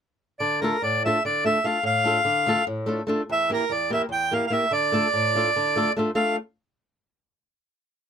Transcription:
0.39 D3 D5
0.61 A3 D4 F4 A4 A#4
0.82 A2 D5
1.05 A3 D4 F4 A4 E5
1.25 D3 D5
1.45 A3 D4 F4 A4 E5
1.64 A3 D4 F4 A4 F5
1.83 A2 F5
2.04 A3 D4 F4 A4
2.25 D3
2.46 A3 D4 F4 A4
2.67 A2
2.86 A3 D4 F4 A4
3.07 A3 D4 F4 A4
3.30 E2 E5
3.50 A#3 E4 G4 A#4
3.70 E2 D5
3.90 A#3 E4 G4 A#4 E5
4.09 E2 G5
4.31 A#3 E4 G4 A#4 F5
4.47 A#3 F5
4.51 E4 G4 A#4 E5
4.71 D3 D5
4.92 A3 D4 F4 A4
5.14 A2
5.35 A3 D4 F4 A4
5.56 D3
5.76 A3 D4 F4 A4
5.97 A3 D4 F4 A4
6.15 A3 D4 F4 A4 F5

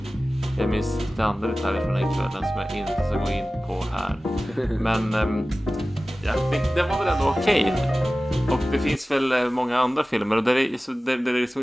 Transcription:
Already playing: G#1
0.04 snare
0.14 C2, brush sweep
0.42 snare, hi-hat pedal
0.60 A#3 B3 D#4 F4
0.70 G1, brush sweep
0.99 snare, hi-hat pedal
1.08 A#1
1.17 F1
1.27 D#2, brush sweep
1.44 A#3 B3 D#4 F4
1.56 snare, hi-hat pedal
1.76 C5 D#5
1.84 C2, brush sweep
2.00 A#3 D4 D#4 G4 G5 A#5
2.13 snare, hi-hat pedal
2.29 muted upright bass stroke, snare
2.40 G1 D#5 G5, brush sweep
2.69 snare, hi-hat pedal
2.86 D5 F5, snare
2.97 F1 C5 D#5, brush sweep
3.14 G#3 C4 D#4 G4 F5
3.18 D5
3.25 C5 F5, snare, hi-hat pedal
3.42 muted upright bass stroke
3.53 A#1, brush sweep
3.81 snare, hi-hat pedal
3.97 muted upright bass stroke, snare
4.08 D#2, brush sweep
4.24 G3 A#3 D4 F4
4.36 A#2, snare, hi-hat pedal
4.63 A#1, brush sweep
4.94 snare, hi-hat pedal
5.11 snare
5.21 D2 G#3 C4 D4 F4, brush sweep
5.49 G#1, hi-hat pedal, high tom
5.66 G#3 B3 D4 F4, mid tom
5.78 G1, mid tom
5.96 mid tom
6.07 snare, hi-hat pedal
6.24 kick, crash
6.34 C2 G4 C5, brush sweep, snare
6.52 C5 D#5, snare
6.63 D#2, snare, hi-hat pedal
6.90 G2 D#5 G5, brush sweep, snare
7.07 D#5 G5, kick, ride
7.19 F2, hi-hat pedal
7.36 F#3 A#3 C#4 F4 D5 F5
7.46 D#2 F#5, brush sweep, snare
7.51 D#5
7.64 D#5 F#5, muted upright bass stroke
7.74 C2 C#5 F5, snare, hi-hat pedal
7.89 C5 D#5
7.93 snare
8.01 D2 A4 C5, brush sweep, snare
8.31 B1, snare, hi-hat pedal
8.48 G#3 C4 D#4 F4, snare
8.60 C#2, brush sweep, snare
8.87 C2, snare, hi-hat pedal

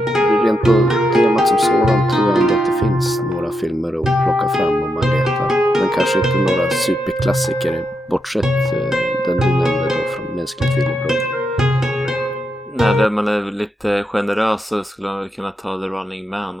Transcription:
Already playing: A#4
0.07 A#4
0.14 G#4
0.19 A#4
0.27 G#4, darbuka ka
0.38 darbuka ka
0.61 F4, darbuka dum
0.65 F4
0.86 A#4, darbuka tek
0.90 A#4
1.00 darbuka ka
1.10 G#4, darbuka tek
1.15 G#4
1.38 G4
1.61 F4, darbuka ka
1.83 F4, darbuka dum
1.88 F4
2.08 D#4, darbuka tek
2.33 F4
2.41 G4
2.46 F4
2.53 D#4
2.59 F4
2.82 darbuka dum
3.06 darbuka tek
3.19 darbuka ka
3.32 darbuka tek
3.80 darbuka ka
4.03 G4, darbuka dum
4.28 darbuka tek
4.53 G#4
4.65 darbuka ka
4.77 darbuka ka
5.01 C5, darbuka dum
5.25 G4, darbuka tek
5.38 darbuka ka
5.49 G#4, darbuka tek
5.75 A#4
5.98 C5, darbuka ka
6.22 C5, darbuka dum
6.46 C#5, darbuka tek
6.71 C5, darbuka ka
6.79 C#5
6.84 C5, darbuka ka
6.96 darbuka ka
7.20 darbuka dum
7.44 darbuka tek
7.56 darbuka ka
7.68 darbuka tek
8.18 darbuka ka
8.41 C#5, darbuka dum
8.66 darbuka tek
8.90 C5
9.02 darbuka ka
9.38 G#4, darbuka dum
9.63 C#5, darbuka tek
9.75 darbuka ka
9.87 C5, darbuka tek
10.37 darbuka ka
10.60 C#5, darbuka dum
10.86 darbuka tek
11.09 C5
11.22 darbuka ka
11.33 A#4, darbuka ka
11.58 G#4, darbuka dum
11.82 C#5, darbuka tek
11.95 darbuka ka
12.05 C5, darbuka tek
12.56 darbuka ka
12.78 A#4, darbuka dum

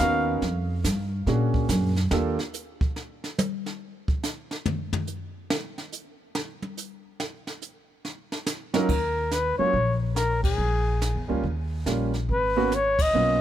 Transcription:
Already playing: F5
0.00 D#2 B3 C#4 D#4 F#4 A#4, kick
0.42 F2, brush sweep, kick, snare
0.84 G2, kick, snare, hi-hat pedal
1.26 A#2 A#3 C#4 D4 F#4 G#4, brush sweep, kick, snare
1.54 kick
1.69 F#2, kick, snare, hi-hat pedal
1.96 snare
2.11 D#2 A#3 D4 F4 G4 A4, snare
2.39 snare
2.54 hi-hat pedal
2.81 kick
2.96 snare
3.24 snare
3.38 hi-hat pedal, high tom
3.66 snare
4.08 kick
4.23 snare, hi-hat pedal
4.51 snare
4.66 floor tom
4.93 floor tom
5.07 hi-hat pedal
5.50 snare
5.78 snare
5.92 hi-hat pedal
6.35 snare
6.62 high tom
6.77 hi-hat pedal
7.20 snare
7.47 snare
7.62 hi-hat pedal
8.05 snare
8.32 snare
8.46 snare, hi-hat pedal
8.74 F#3 C#4 D#4 F4 A#4, snare
8.89 D#2 A#4, brush sweep, kick, crash
9.31 B4, snare, hi-hat pedal
9.58 F#3 A#3 C#4 F4 C#5, muted upright bass stroke
9.73 A#1, brush sweep, kick
10.16 A#4, snare, hi-hat pedal
10.44 G#4, kick, ride
10.58 A#1, brush sweep
11.02 snare, hi-hat pedal
11.15 E2
11.28 C#2 G3 A#3 C#4 F4
11.44 D#2, brush sweep, kick
11.85 A#1 G3 A#3 C#4 F4, snare, hi-hat pedal
12.14 snare
12.29 G#1 B4, brush sweep, kick
12.56 A#3 B3 C#4 F#4
12.72 C#5, snare, hi-hat pedal
12.99 D#5, kick, ride
13.13 B1 A#3 B3 C#4 F4, brush sweep

